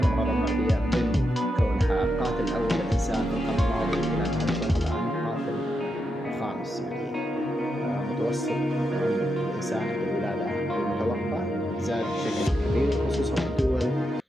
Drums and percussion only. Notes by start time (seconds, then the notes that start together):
0.03 kick, closed hi-hat
0.47 closed hi-hat
0.69 kick, closed hi-hat
0.92 snare, closed hi-hat
1.14 kick, closed hi-hat
1.36 closed hi-hat
1.59 kick
1.81 kick, closed hi-hat
2.25 closed hi-hat
2.47 closed hi-hat
2.70 snare, closed hi-hat
2.92 kick, closed hi-hat
3.14 closed hi-hat
3.59 kick, closed hi-hat
3.93 cross-stick
4.03 closed hi-hat
4.25 closed hi-hat, open hi-hat
4.33 closed hi-hat
4.40 closed hi-hat
4.47 snare, closed hi-hat
4.55 closed hi-hat
4.62 closed hi-hat
4.70 kick, closed hi-hat
4.75 closed hi-hat
4.81 closed hi-hat
4.86 closed hi-hat
12.47 kick, closed hi-hat
12.92 closed hi-hat
13.14 closed hi-hat
13.36 snare, closed hi-hat
13.58 kick, closed hi-hat
13.81 closed hi-hat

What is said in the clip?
الأمراض المعدية من كونها القاتل الأول للإنسان في القرن الماضي إلى أنها كونها الآن القاتل الخامس يعني آه، متوسط عمر الإنسان عند الولادة المتوقع زاد بشكل كبير خصوصا في الدول